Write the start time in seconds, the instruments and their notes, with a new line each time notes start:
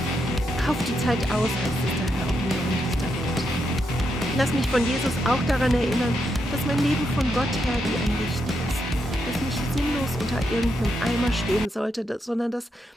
Already playing: analog synth pad E3 B3 F#4 G4
0.05 picked electric bass F1, distorted electric guitar F2 C3
0.16 picked electric bass E1, distorted electric guitar E2 B2
0.27 picked electric bass E1, distorted electric guitar E2 B2
0.37 muted picked electric bass stroke, muted distorted electric guitar stroke, kick, open hi-hat
0.48 picked electric bass E1, distorted electric guitar E2 B2
0.59 picked electric bass E1, distorted electric guitar E2 B2, kick
0.70 picked electric bass E1, distorted electric guitar E2 B2
0.80 picked electric bass E1, distorted electric guitar E2 B2, snare, open hi-hat
0.90 picked electric bass E1, distorted electric guitar E2 B2
1.01 picked electric bass E1, distorted electric guitar E2 B2
1.13 picked electric bass E1, distorted electric guitar E2 B2
1.23 picked electric bass E1, distorted electric guitar E2 B2, kick, crash
1.34 picked electric bass E1, distorted electric guitar E2 B2
1.44 picked electric bass C2, distorted electric guitar C3 G3
1.55 picked electric bass B1, distorted electric guitar B2 F#3, snare
1.65 picked electric bass E1, distorted electric guitar E2 B2, snare, open hi-hat
1.75 picked electric bass E1, distorted electric guitar E2 B2
1.86 picked electric bass E1, distorted electric guitar E2 B2
1.97 picked electric bass E1, distorted electric guitar E2 B2
2.07 picked electric bass E1, distorted electric guitar E2 B2, kick, open hi-hat
2.18 picked electric bass E1, distorted electric guitar E2 B2
2.28 picked electric bass E1, distorted electric guitar E2 B2, kick
2.39 picked electric bass E1, distorted electric guitar E2 B2
2.50 picked electric bass F1, distorted electric guitar F2 C3, snare, open hi-hat
2.60 picked electric bass E1, distorted electric guitar E2 B2
2.64 distorted electric guitar E2 B2
2.71 picked electric bass E1, distorted electric guitar E2 B2
2.75 distorted electric guitar E2 B2
2.81 picked electric bass E1, distorted electric guitar E2 B2, snare
2.86 distorted electric guitar B2
2.92 picked electric bass E1, distorted electric guitar E2 B2, kick, open hi-hat
2.97 distorted electric guitar B2
3.03 picked electric bass E1, distorted electric guitar E2 B2
3.14 picked electric bass E1, distorted electric guitar E2 B2
3.25 picked electric bass E1, distorted electric guitar E2 B2, snare
3.36 picked electric bass E1, distorted electric guitar E2 B2, snare, open hi-hat
3.46 picked electric bass F1, distorted electric guitar F2 C3
3.57 picked electric bass E1, distorted electric guitar E2 B2
3.68 picked electric bass E1, distorted electric guitar E2 B2
3.78 muted distorted electric guitar stroke, muted picked electric bass stroke, kick, open hi-hat
3.89 picked electric bass E1, distorted electric guitar E2 B2
4.00 picked electric bass E1, distorted electric guitar E2 B2, kick
4.11 picked electric bass E1, distorted electric guitar E2 B2
4.21 picked electric bass E1, distorted electric guitar E2 B2, snare, open hi-hat
4.33 picked electric bass E1, distorted electric guitar E2 B2
4.43 picked electric bass E1, distorted electric guitar E2 B2
4.53 picked electric bass E1, distorted electric guitar E2 B2
4.63 picked electric bass E1, distorted electric guitar E2 B2, kick, crash
4.75 picked electric bass E1, distorted electric guitar E2 B2
4.84 picked electric bass C2, distorted electric guitar C3 G3
4.96 picked electric bass B1, distorted electric guitar B2 F#3
5.06 picked electric bass E1, distorted electric guitar E2 B2, snare, open hi-hat
5.18 picked electric bass E1, distorted electric guitar E2 B2
5.28 picked electric bass E1, distorted electric guitar E2 B2
5.38 picked electric bass E1, distorted electric guitar E2 B2
5.49 picked electric bass E1, distorted electric guitar E2 B2, kick, open hi-hat
5.60 picked electric bass E1, distorted electric guitar E2 B2
5.71 picked electric bass E1, distorted electric guitar E2 B2, kick
5.81 picked electric bass E1, distorted electric guitar E2 B2
5.92 picked electric bass F1, distorted electric guitar F2 C3, snare, open hi-hat
6.03 picked electric bass E1, distorted electric guitar E2 B2
6.14 picked electric bass E1, distorted electric guitar E2 B2
6.25 picked electric bass E1, distorted electric guitar E2 B2, snare
6.35 picked electric bass E1, distorted electric guitar E2 B2, kick, open hi-hat
6.46 picked electric bass E1, distorted electric guitar E2 B2
6.57 picked electric bass E1, distorted electric guitar E2 B2
6.68 picked electric bass E1, distorted electric guitar E2 B2
6.78 picked electric bass E1, distorted electric guitar E2 B2, snare, open hi-hat
6.89 picked electric bass F1, distorted electric guitar F2 C3
7.01 picked electric bass E1, distorted electric guitar E2 B2
7.11 picked electric bass E1, distorted electric guitar E2 B2
7.21 picked electric bass A1, distorted electric guitar A2 E3 A3, kick, high tom
7.32 snare
7.40 picked electric bass E1, distorted electric guitar E2, mid tom
7.44 distorted electric guitar E2 B2
7.53 picked electric bass G1, distorted electric guitar G2 D3, snare
7.64 picked electric bass F1, distorted electric guitar F2 C3, kick
7.74 picked electric bass E1, distorted electric guitar E2 B2, kick
7.85 picked electric bass G1, distorted electric guitar G2 D3, snare
7.96 picked electric bass E1, distorted electric guitar E2 B2, snare
8.06 picked electric bass E1, distorted electric guitar E2 B2 E3, kick, open hi-hat
8.28 picked electric bass E1, distorted electric guitar E2 B2, open hi-hat
8.47 picked electric bass E1, distorted electric guitar E2 B2, snare, open hi-hat
8.51 distorted electric guitar B2
8.71 distorted electric guitar E2 B2 E3, kick, open hi-hat
8.92 picked electric bass E1, distorted electric guitar E2 B2, kick, open hi-hat
9.14 distorted electric guitar E2 B2 E3, kick, open hi-hat
9.34 picked electric bass E1, distorted electric guitar E2 B2, snare, open hi-hat
9.56 picked electric bass E1, distorted electric guitar E2 B2, open hi-hat
9.78 picked electric bass E1, distorted electric guitar E2 B2 E3, kick, open hi-hat
9.99 picked electric bass E1, distorted electric guitar E2 B2, open hi-hat
10.20 picked electric bass E1, distorted electric guitar E2 B2, snare, open hi-hat
10.41 distorted electric guitar E2 B2 E3, kick, open hi-hat
10.63 picked electric bass E1, distorted electric guitar E2 B2, kick, open hi-hat
10.85 distorted electric guitar E2 B2 E3, kick, open hi-hat
11.06 picked electric bass A#1, distorted electric guitar A#2 F3 A#3, snare, open hi-hat
11.27 picked electric bass A1, distorted electric guitar A2 E3 A3, kick, open hi-hat
11.48 picked electric bass E1, distorted electric guitar E2 B2 E3, open hi-hat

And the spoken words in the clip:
Kauft die Zeit aus, heißt es daher auch im Neuen Testament. Ich lasse mich von Jesus auch daran erinnern, dass mein Leben von Gott her wie ein Licht ist, das nicht sinnlos unter irgendeinem Eimer stehen sollte, sondern das